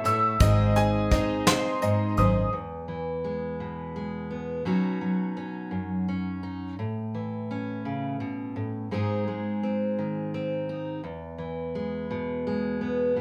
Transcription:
Already playing: steel-string acoustic guitar E4 F#4, upright piano E5 C#6
0.04 steel-string acoustic guitar A2, twelve-string acoustic guitar A4 C#5, upright piano E6, closed hi-hat
0.09 twelve-string acoustic guitar E4
0.40 fingered electric bass G#1, steel-string acoustic guitar G#2, twelve-string acoustic guitar G#3 C4 D#4 G#4 C5, upright piano D#5, kick, closed hi-hat
0.76 steel-string acoustic guitar G#4, upright piano G#5, closed hi-hat
1.11 twelve-string acoustic guitar C4 D#4 G#4 C5, steel-string acoustic guitar D#4, upright piano D#5, kick, closed hi-hat
1.47 twelve-string acoustic guitar G#3 C4 D#4 G#4 C5, upright piano C6, snare, closed hi-hat
1.82 steel-string acoustic guitar G#2, upright piano D#5, closed hi-hat
2.17 fingered electric bass G#1, steel-string acoustic guitar F#2, twelve-string acoustic guitar G#4 C5, upright piano D#6, closed hi-hat
2.22 twelve-string acoustic guitar D#4
2.53 steel-string acoustic guitar E2
2.88 steel-string acoustic guitar E3
3.24 steel-string acoustic guitar G#3
3.60 steel-string acoustic guitar B2
3.96 steel-string acoustic guitar G#3
4.31 steel-string acoustic guitar B3
4.65 steel-string acoustic guitar B2 F#3 C#4 D#4 F#4
5.01 steel-string acoustic guitar F#3
5.37 steel-string acoustic guitar C#4
5.71 steel-string acoustic guitar F#2
6.08 steel-string acoustic guitar C#4
6.43 steel-string acoustic guitar D#4
6.79 steel-string acoustic guitar A2
7.14 steel-string acoustic guitar E3
7.51 steel-string acoustic guitar C#4
7.85 steel-string acoustic guitar C#3
8.20 steel-string acoustic guitar B2
8.56 steel-string acoustic guitar A2
8.91 steel-string acoustic guitar G#2 G#3 C4 D#4 G#4
9.28 steel-string acoustic guitar G#3
9.63 steel-string acoustic guitar C4
9.99 steel-string acoustic guitar D#3
10.34 steel-string acoustic guitar C4
10.69 steel-string acoustic guitar D#4
11.04 steel-string acoustic guitar E2
11.38 steel-string acoustic guitar E3
11.75 steel-string acoustic guitar G#3
12.11 steel-string acoustic guitar B2
12.47 steel-string acoustic guitar G#3
12.81 steel-string acoustic guitar B3
13.16 steel-string acoustic guitar B2

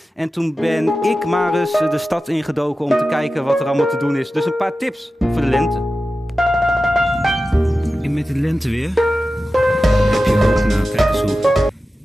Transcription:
0.57 nylon-string guitar A#3 D#4 G#4
0.87 steel pan G#4
0.95 steel pan G#4
1.02 steel pan G#4
1.09 steel pan G#4
1.17 steel pan G#4
1.24 steel pan G#4
1.33 steel pan G#4
1.40 steel pan G#4
1.48 steel pan G#4
1.55 steel pan G#4
1.74 steel pan D#5
2.89 nylon-string guitar A#3 D#4 F#4, steel pan D#5
3.50 steel pan C#5
3.79 steel pan A#4
4.36 steel pan A#4
5.21 upright bass A#1, nylon-string guitar A#3 D4 F4
5.53 steel pan G#4
6.38 steel pan F5
6.46 steel pan F5
6.54 steel pan F5
6.62 steel pan F5
6.69 steel pan F5
6.77 steel pan F5
6.84 steel pan F5
6.96 steel pan F5
7.25 steel pan G5
7.52 upright bass D#2, nylon-string guitar A#3 D#4 G4
8.97 steel pan A#4
9.54 steel pan C5
9.63 steel pan C5
9.70 steel pan C5
9.78 steel pan C5
9.83 upright bass G#1, steel pan C5, kick, crash, cowbell
9.93 steel pan C5
10.00 steel pan C5
10.08 steel pan C5
10.12 nylon-string guitar C4 D#4 G#4, steel pan C5, cross-stick, closed hi-hat
10.22 steel pan C5
10.26 upright bass G#1, nylon-string guitar C4 D#4 G#4, steel pan C5, closed hi-hat
10.37 nylon-string guitar C4, steel pan C5, kick, cowbell
10.42 nylon-string guitar D#4 G#4, steel pan C5, closed hi-hat
10.53 upright bass G#1, steel pan C5, cross-stick
10.69 nylon-string guitar C4 D#4 G#4, closed hi-hat
10.85 closed hi-hat
10.99 steel pan D#5, kick, cross-stick, closed hi-hat, cowbell
11.13 nylon-string guitar C4 D#4 G#4
11.27 nylon-string guitar C4 D#4 G#4, closed hi-hat
11.43 steel pan C#5, closed hi-hat
11.56 nylon-string guitar C4 D#4 G#4, kick, cross-stick, closed hi-hat, cowbell

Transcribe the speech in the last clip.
En toen ben ik maar eens de stad ingedoken om te kijken wat er allemaal te doen is. Dus een paar tips voor de lente. En met het lenteweer heb je ook, nou kijk eens hoe,